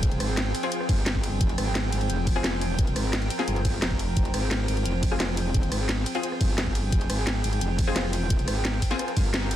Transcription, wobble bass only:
Already playing: F1
0.20 G#1
0.89 G1
1.41 F1
1.58 G#1
1.92 G#1
2.10 F1
2.96 G#1
3.48 G1
3.82 F1
4.17 F1
4.34 G#1
4.68 G#1
4.85 F1
5.45 E1
5.72 G#1
6.41 G1
6.92 F1
7.10 G#1
7.44 G#1
7.61 F1
8.48 G#1
9.17 G1

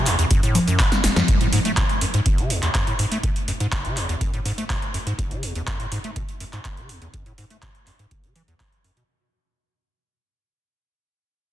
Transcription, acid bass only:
0.06 E2
0.19 E2
0.31 F#2
0.43 A2
0.55 F#2
0.68 F#2
0.80 C#3
1.04 F#1
1.16 F#2
1.28 F#2
1.41 A2
1.53 G#2
1.65 A3
1.77 B2
2.02 F#2
2.14 G#2
2.26 F#1
2.38 C#3
2.50 E2
2.63 E2
2.75 F#2
2.87 A2
2.99 G#2
3.12 A3
3.23 B2
3.48 F#2
3.60 G#2
3.72 F#1
3.85 C#3
3.97 E2
4.09 E2
4.21 F#2
4.34 A2
4.45 G#2
4.58 A3
4.70 B2
4.94 F#2
5.07 G#2
5.19 F#1
5.31 C#3
5.43 E2
5.55 E2
5.67 F#2
5.80 A2
5.92 G#2
6.04 A3
6.16 B2
6.41 F#2
6.53 G#2
6.65 F#1
6.77 C#3
6.89 E2
7.02 E2
7.14 F#2
7.26 A2
7.38 G#2
7.51 A3
7.62 B2
7.87 F#2
7.99 G#2
8.11 F#1
8.24 C#3
8.36 E3
8.48 E2
8.60 F#3
8.84 F#2
8.97 B2

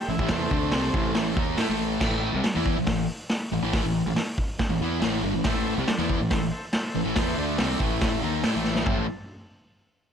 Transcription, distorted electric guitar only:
0.10 A2 E3
0.20 A2 E3
0.29 E3 B3 E4
0.51 D3 A3 D4
0.73 C3 G3 C4
0.95 A2 E3 A3
1.37 D#3 A#3 D#4
1.59 A3 E4
1.69 A2 E3 A3
2.01 A2 E3 A3
2.33 C3 G3
2.44 muted distorted electric guitar stroke
2.55 E3 B3 E4
2.77 A2 E3
2.88 A2 E3
3.52 A2 E3
3.63 A2 E3 A3
3.86 A2 E3
4.07 A2 E3
4.17 muted distorted electric guitar stroke
4.60 muted distorted electric guitar stroke
4.69 A2 E3
4.82 E3 B3 E4
5.01 A2 E3 A3
5.23 G2 D3
5.34 A2 E3
5.46 A2 E3 A3
5.79 C3 G3
5.90 muted distorted electric guitar stroke
5.98 E3 B3 E4
6.19 A2 E3
6.30 A2 E3
6.95 A2 E3
7.04 A2 E3
7.15 E3 B3 E4
7.37 D3 A3 D4
7.59 C3 G3 C4
7.80 A2 E3 A3
8.22 D#3 A#3 D#4
8.44 A3 E4
8.55 A2 E3 A3
8.88 A2 E3 A3

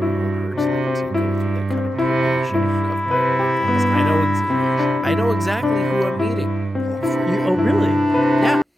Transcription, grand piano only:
0.02 E4
0.57 D4
0.87 C4
1.14 E4
1.70 C4
1.98 E4
2.54 E4
3.11 B4
3.39 G4
3.68 B3
3.95 D4
4.50 C4
4.79 D4
5.07 E4
5.63 D4
5.90 C4
6.19 E4
6.75 C4
7.03 E4
7.58 E4
8.14 B4
8.43 G4

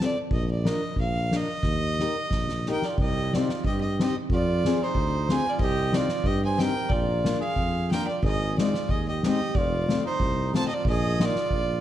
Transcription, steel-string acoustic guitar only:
0.01 C4 F4 A4
0.65 D4 F4 A#4
1.32 D4 F4 A#4
2.00 D#4 G4 A#4
2.68 D#4 G4 A#4
3.35 C4 D#4 G4
4.00 C4 D#4 G4
4.65 C4 F4 G#4
5.30 C4 F4 G#4
5.93 C4 D#4 G4
6.58 C4 D#4 G4
7.25 A#3 D4 F4
7.92 A#3 D4 F4
8.59 G#3 C4 D#4
9.24 G#3 C4 D#4
9.88 A3 C4 F4
10.53 A3 C4 F4
11.19 A#3 D#4 F4

